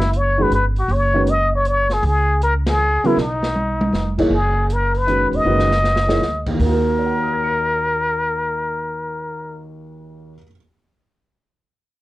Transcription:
Already playing: F#1 E4
0.00 snare
0.13 C#5, closed hi-hat
0.38 D#3 G#3 C#4 F#4 G#4
0.42 B4
0.50 G1 B4, closed hi-hat
0.76 F#4, open hi-hat
0.88 F#1 C#5, open hi-hat
1.14 D#3 G#3 C#4 F#4 B4
1.27 D#5, closed hi-hat
1.55 C#5
1.65 C#5, closed hi-hat
1.90 G#4, snare, open hi-hat
2.03 C#2 G#4, open hi-hat
2.42 A#4, closed hi-hat
2.66 G#4, snare, ride
3.04 C#3 F#3 B3 E4 A#4, muted upright bass stroke, open hi-hat
3.16 B1 D#4, snare
3.43 snare
3.56 high tom
3.81 high tom
3.92 F1, snare
4.18 E3 A#3 D#4 G#4 C#5, kick, crash
4.30 F#1 G#4
4.70 A#4, closed hi-hat
4.95 B4, open hi-hat
5.07 D#3 G#3 C#4 F#4 B4, closed hi-hat
5.32 E1 D#5, open hi-hat
5.45 F#1 D#3 G#3 C#4 F#4 B4
5.59 snare
5.71 snare
5.84 snare
5.96 snare
6.07 E3 A#3 D#4 G#4 C#5, snare
6.21 D2, snare
6.47 D#2, kick, crash
6.54 D#3
6.60 D#2 A#3 A#4, kick, open hi-hat
6.66 F#4
6.72 A#4
6.99 C#5
7.06 F#5
7.14 A#5
7.24 D#6
7.33 G#6
7.44 C#7

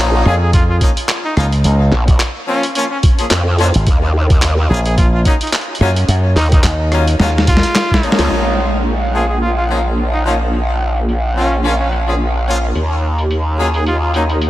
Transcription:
Already playing: F3 A#3 C#4 D#4
0.00 A#1
0.26 F2 F3 A#3 C#4 F4 G#4, cross-stick
0.41 G#4
0.53 F4, kick, closed hi-hat
0.69 F4
0.81 F3 A#3 C#4 D#4, kick, closed hi-hat
0.97 closed hi-hat
1.09 clap, closed hi-hat
1.25 D#4
1.37 C#2 F3 A#3 C#4 D#4 F4, cross-stick, closed hi-hat
1.52 closed hi-hat
1.64 C#2, closed hi-hat
1.92 A#1, clap
2.08 kick, closed hi-hat
2.20 clap, closed hi-hat
2.48 F3 A#3 C#4 F4
2.63 closed hi-hat
2.75 F3 A#3 C#4 F4, closed hi-hat
2.91 C#4
3.03 kick, closed hi-hat
3.19 F3 A#3 C#4 G#4, closed hi-hat
3.31 F2, clap, closed hi-hat
3.59 F3 A#3 C#4 F4, closed hi-hat
3.74 G#1, closed hi-hat
3.87 D#2, kick, closed hi-hat
4.30 kick, closed hi-hat
4.42 D#2, clap, closed hi-hat
4.70 A#1 F#3 A#3 C#4 F4 G#4
4.85 G#4, closed hi-hat
4.97 F4, kick, closed hi-hat
5.14 F4
5.25 F#3 A#3 C#4 D#4, kick, closed hi-hat
5.41 D#4, closed hi-hat
5.47 closed hi-hat
5.53 clap, closed hi-hat
5.61 closed hi-hat
5.75 closed hi-hat
5.81 F#2 F#3 A#3 C#4 F4, cross-stick
5.96 closed hi-hat
6.08 F#2, closed hi-hat
6.36 D#2 D#4, clap, closed hi-hat
6.39 closed hi-hat
6.42 closed hi-hat
6.44 closed hi-hat
6.46 closed hi-hat
6.50 closed hi-hat
6.52 D#4, kick, closed hi-hat
6.64 D#2, clap, closed hi-hat
6.92 F#3 A#3 C#4 F4, cross-stick, closed hi-hat
7.08 closed hi-hat
7.20 D#2 F#3 A#3 C#4 F4, snare
7.38 snare
7.47 F4, kick, closed hi-hat
7.57 snare
7.63 closed hi-hat
7.75 snare, clap, closed hi-hat
7.91 kick, snare
8.03 F3 A#3 C#4 D#4, closed hi-hat
8.12 snare
8.19 C#2, closed hi-hat
8.31 A#1
8.74 closed hi-hat
8.86 closed hi-hat
9.15 F3 A#3 C#4 F4 G#4
9.29 G#4
9.41 F4, closed hi-hat
9.57 F4
9.70 F3 A#3 C#4 D#4, closed hi-hat
9.85 closed hi-hat
9.97 closed hi-hat
10.13 D#4
10.25 F3 A#3 C#4 D#4 F4, closed hi-hat
10.41 closed hi-hat
10.53 closed hi-hat
10.97 closed hi-hat
11.09 closed hi-hat
11.36 F3 A#3 C#4 F4
11.52 closed hi-hat
11.64 F3 A#3 C#4 F4, closed hi-hat
11.80 C#4
11.92 closed hi-hat
12.08 F3 A#3 C#4 G#4, closed hi-hat
12.48 F3 A#3 C#4 F4, closed hi-hat
12.75 D#2, closed hi-hat
13.19 closed hi-hat
13.31 closed hi-hat
13.59 F#3 A#3 C#4 F4 G#4
13.74 G#4, closed hi-hat
13.86 F4, closed hi-hat
14.02 F4
14.14 F#3 A#3 C#4 D#4, closed hi-hat
14.29 D#4, closed hi-hat
14.42 closed hi-hat

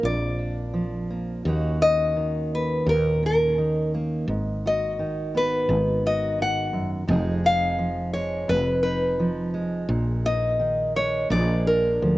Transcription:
Already playing: F3 A#3 D4 F4
0.03 A#1 F2 D5
0.39 D4
0.74 F3
1.10 A#3
1.45 D#2 D#3 A#3 C#4 F#4
1.82 C#4 D#5
2.16 D#3
2.55 B4
2.86 D#2 A#2 A#4
3.23 C#4 A#4
3.58 D#3
3.94 A#3
4.28 G#1 G#2
4.66 F#4 D#5
4.99 D#3
5.35 B3 B4
5.69 G#1 D#3
6.06 F#4 D#5
6.38 G#2 F#5
6.73 F#2
7.07 F1 F2 F3 G#3 D#4 G#4
7.44 D#4 F5
7.78 F3
8.13 G#3 C#5
8.48 F1 F2 B4
8.83 D#4 B4
9.19 F3
9.54 G#3
9.89 A#1 A#2
10.25 D#4 D#5
10.60 D#3
10.96 G#3 C#5
11.30 A#1 A#2 F3 G#3 D4 G#4 D5
11.67 D4 A#4
12.02 D2 F3

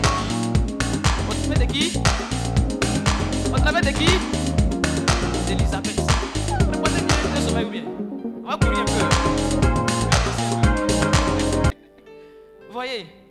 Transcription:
Already playing: G#1 F#3 A#3 C#4 D#4
0.04 F#4 A#4 C#5, kick, clap, closed hi-hat
0.18 closed hi-hat
0.29 A#2, muted clean electric guitar stroke, open hi-hat
0.43 closed hi-hat
0.54 G#3 C4 C#4 D#4, kick, closed hi-hat, high bongo, high conga
0.68 A#3, closed hi-hat
0.80 A#1 C4, finger snap, open hi-hat
0.93 C#4, closed hi-hat, high bongo, low conga
1.05 G#3, kick, clap, closed hi-hat
1.18 F1 A#3, closed hi-hat, high bongo, high conga, low conga
1.30 C4, open hi-hat
1.43 G#3 C4 C#4 D#4, closed hi-hat
1.56 A#1 G#3, kick, closed hi-hat, high bongo
1.69 A#3, closed hi-hat, low conga
1.80 C4, open hi-hat, high bongo, high conga
1.94 A#1 C#4, closed hi-hat
2.06 G#3, kick, clap, closed hi-hat
2.19 A#3, high bongo
2.31 A#1 C4, open hi-hat
2.45 C#4, closed hi-hat, high bongo
2.56 G#3 C4 C#4 D#4, kick, closed hi-hat, high conga
2.70 A#3, closed hi-hat
2.82 A#1 C4, finger snap, open hi-hat, high bongo
2.95 C#4, closed hi-hat, low conga
3.07 G#3, kick, clap, closed hi-hat, high bongo
3.20 F1 A#3, closed hi-hat, high conga, low conga
3.32 C4, open hi-hat
3.44 G#3 C4 C#4 D#4, closed hi-hat, high bongo
3.57 A#1 G#3, kick, closed hi-hat
3.70 A#3, closed hi-hat, high bongo
3.82 C4, kick, open hi-hat, high conga
3.96 A#1 C#4, clap, closed hi-hat
4.08 G#3, kick, clap, closed hi-hat, high bongo
4.21 A#3, closed hi-hat
4.33 D#2 C4, open hi-hat, high bongo
4.46 C#4, closed hi-hat
4.57 F#3 A#3 C#4 F4, kick, closed hi-hat, high conga
4.71 C#4, closed hi-hat, high bongo
4.83 D#2 D#4, finger snap, open hi-hat
4.97 F4, closed hi-hat, high bongo, low conga
5.09 A#3, kick, clap, closed hi-hat
5.21 A#1 C#4, closed hi-hat, high conga, low conga
5.34 D#4, open hi-hat, high bongo
5.47 F#3 A#3 C#4 F4, closed hi-hat
5.59 D#2 A#3, kick, closed hi-hat, high bongo
5.72 C#4, closed hi-hat, low conga
5.85 D#4, open hi-hat, high conga
5.97 D#2 F4, closed hi-hat, high bongo
6.10 A#3, kick, clap, closed hi-hat
6.22 C#4, high bongo
6.35 G#1 D#4, open hi-hat
6.48 F4, closed hi-hat
6.59 F#3 G#3 A#3 C#4 D#4, kick, closed hi-hat, high bongo, high conga
6.74 A#3, closed hi-hat
6.85 G#1 C#4, finger snap, open hi-hat, high bongo
6.98 D#4, closed hi-hat, low conga
7.10 G#3, kick, clap, closed hi-hat
7.24 D#2 A#3, closed hi-hat, high bongo, high conga, low conga
7.36 C#4, open hi-hat
7.48 F#3 A#3 C#4 D#4, closed hi-hat, high bongo
7.61 G#3
7.75 A#3
7.87 F#4
7.99 G#3
8.12 C#4
8.24 A#3
8.37 A#3
8.50 G#3
8.61 G#3 C#4 D#4 G#4 C5, kick, closed hi-hat, high bongo, high conga
8.75 closed hi-hat
8.87 A#1, open hi-hat
8.99 C#4 D#4 G#4 C5, finger snap, closed hi-hat, high bongo, low conga
9.12 kick, clap, closed hi-hat
9.25 F1, closed hi-hat, high bongo, high conga, low conga
9.38 open hi-hat
9.50 G#3 C4 C#4 D#4, closed hi-hat
9.62 A#2 C#4 D#4 G#4 C5, kick, closed hi-hat, high bongo
9.76 closed hi-hat, low conga
9.87 finger snap, open hi-hat, high bongo, high conga
10.01 A#1, closed hi-hat
10.13 kick, clap, closed hi-hat
10.26 closed hi-hat, high bongo
10.38 A#2, open hi-hat
10.51 muted clean electric guitar stroke, closed hi-hat, high bongo
10.62 G#3 C#4 D#4 G#4 C5, kick, closed hi-hat, high conga
10.77 closed hi-hat
10.89 A#1, open hi-hat, high bongo
11.01 C#4 D#4 G#4 C5, finger snap, closed hi-hat, low conga
11.14 kick, clap, closed hi-hat, high bongo
11.27 F1, closed hi-hat, high conga, low conga
11.39 open hi-hat
11.52 G#3 C#4 D#4 C5, closed hi-hat, high bongo
11.63 A#2 C#4 D#4 G#4 C5, kick, closed hi-hat

